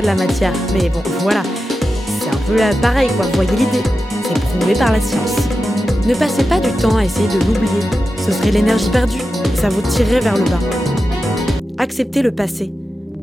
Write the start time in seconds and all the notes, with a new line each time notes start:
Already playing: F#4 C#5 F5 A#5
0.04 F#2 A#3, open hi-hat
0.15 F#3 A#3 C#4 F4 A#4, closed hi-hat, tambourine
0.29 F4, kick, snare, closed hi-hat, tambourine
0.41 F#3 A#3 C#4 F4 C#5, closed hi-hat, tambourine
0.54 A#1 A#3, snare, open hi-hat
0.67 A#1 F#3 A#3 C#4 F4 A#4, closed hi-hat, tambourine
0.80 F3, kick, closed hi-hat, tambourine
0.94 F#3, closed hi-hat, tambourine
1.04 F#3 A#3 C#4 F4 A#4, open hi-hat, high tom
1.19 A#4, closed hi-hat, tambourine
1.31 F#4, snare, closed hi-hat, mid tom, tambourine
1.44 F#3 A#3 C#4 F4 F#4 A#4, snare, closed hi-hat, tambourine
1.56 A#3, open hi-hat
1.70 A#4, snare, closed hi-hat, tambourine
1.81 G#1 F#3 G#3 B3 D#4 F#4 G#4 A#4 F#5 A#5 B5, kick, closed hi-hat, crash, tambourine, cowbell
1.95 G#3, closed hi-hat, tambourine
2.07 G#2 A#3, open hi-hat
2.20 G#3 B3 D#4 F#4 A#4, tambourine, cowbell
2.32 D#4, kick, snare, closed hi-hat, tambourine
2.45 G#3 B3 D#4 F#4 B4, closed hi-hat, tambourine
2.58 C#2 A#3, open hi-hat, cowbell
2.71 C#2 G#3 B3 D#4, closed hi-hat, tambourine
2.83 F#3, kick, closed hi-hat, tambourine
2.97 G#3 F#4, tambourine
3.08 G#2 G#3 A#3 B3 D#4 F#4 A#4, open hi-hat, cowbell
3.22 G#1 B3 C#4, tambourine
3.34 G#1 D#4, kick, snare, closed hi-hat, tambourine
3.47 G#3 B3 D#4 F#4 A#4, closed hi-hat, tambourine, cowbell
3.59 G#2 A#3 B3, open hi-hat
3.73 G#3, closed hi-hat, tambourine
3.84 G#1 F#3 G#3 B3 D#4 F#4 A#4, kick, closed hi-hat, tambourine, cowbell
3.98 G#3, closed hi-hat, tambourine
4.10 G#2 A#3, open hi-hat
4.23 G#3 B3 D#4 F#4 A#4, tambourine, cowbell
4.35 D#4, kick, snare, closed hi-hat, tambourine
4.49 G#3 B3 D#4 F#4 B4, closed hi-hat, tambourine
4.61 C#2 A#3 B3, snare, open hi-hat, cowbell
4.74 C#2 G#3 B3 D#4 F#4 A#4, closed hi-hat, tambourine
4.86 F#3 B3, kick, closed hi-hat, tambourine
5.00 G#3, tambourine
5.11 G#2 G#3 A#3 B3 D#4 F#4 A#4, open hi-hat, cowbell
5.26 G#1 B3, tambourine
5.37 G#1 D#4, kick, snare, closed hi-hat, tambourine
5.50 G#3 B3 D#4 F#4 A#4, closed hi-hat, tambourine, cowbell
5.63 G#2 A#3, open hi-hat
5.76 G#3, closed hi-hat, tambourine
5.87 F#1 F3 F#3 A#3 C#4 F4 F#4 A#4 C#5 F5 A#5, kick, closed hi-hat, tambourine, cowbell
6.02 F#3, closed hi-hat, tambourine
6.13 F#2 A#3, open hi-hat
6.27 F#3 A#3 C#4 F4 A#4, tambourine, cowbell
6.39 F4, kick, snare, closed hi-hat, tambourine
6.52 F#3 A#3 C#4 F4 C#5, closed hi-hat, tambourine
6.64 A#1 A#3, open hi-hat, cowbell
6.78 A#1 F#3 A#3 C#4 F4 A#4, closed hi-hat, tambourine
6.90 F3, kick, closed hi-hat, tambourine
7.03 F#3, tambourine
7.15 F#2 F#3 A#3 C#4 F4 A#4, open hi-hat, cowbell
7.29 F#1 C#4, tambourine
7.41 F#1 F4, kick, snare, closed hi-hat, tambourine
7.54 F#3 A#3 C#4 F4 A#4, closed hi-hat, tambourine, cowbell
7.66 F#2 A#3, open hi-hat
7.80 F#3, closed hi-hat, tambourine
7.91 F#1 F3 F#3 A#3 C#4 F4 A#4, kick, closed hi-hat, tambourine, cowbell
8.06 F#3, closed hi-hat, tambourine
8.17 F#2 A#3, open hi-hat
8.30 F#3 A#3 C#4 F4 A#4, tambourine, cowbell
8.43 F4, kick, snare, closed hi-hat, tambourine
8.55 F#3 A#3 C#4 F4 C#5, closed hi-hat, tambourine
8.68 A#1 A#3, snare, open hi-hat, cowbell
8.81 A#1 F#3 A#3 C#4 F4 A#4, closed hi-hat, tambourine
8.94 F3, kick, closed hi-hat, tambourine
9.07 F#3, closed hi-hat, tambourine
9.19 F3, open hi-hat, cowbell
9.31 F3 F#3 A#3 C#4 F4 C#5, closed hi-hat, tambourine
9.45 F3, kick, snare, closed hi-hat, tambourine
9.58 D#2 F#4, closed hi-hat, tambourine, cowbell
9.70 C#2 A#3, open hi-hat
9.83 C#2 F#3 A#3 C#4 F4 A#4, closed hi-hat, tambourine
9.94 G#1 F#3 G#3 B3 D#4 F#4 G#4 A#4 F#5 A#5 B5, kick, closed hi-hat, tambourine, cowbell
10.09 B3, closed hi-hat, tambourine
10.21 G#2 A#3, open hi-hat
10.34 G#3 B3 D#4 F#4 A#4, tambourine, cowbell
10.46 D#4, kick, snare, closed hi-hat, tambourine
10.60 G#3 B3 D#4 F#4 B4, closed hi-hat, tambourine
10.72 C#2 A#3, open hi-hat, cowbell
10.85 C#2 G#3 B3 D#4 F#4 A#4, closed hi-hat, tambourine
10.97 F#3, kick, closed hi-hat, tambourine
11.10 B3 F#4, tambourine
11.22 G#2 G#3 A#3 B3 D#4 F#4 A#4, open hi-hat, cowbell
11.36 G#1 B3 C#4, tambourine
11.48 G#1 D#4, kick, snare, closed hi-hat, tambourine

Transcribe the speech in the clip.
de la matière. Mais bon, voilà, c'est un peu pareil, quoi, voyez l'idée. C'est prouvé par la science. Ne passez pas du temps à essayer de l'oublier. Ce serait l'énergie perdue, et ça vous tirerait vers le bas. Acceptez le passé,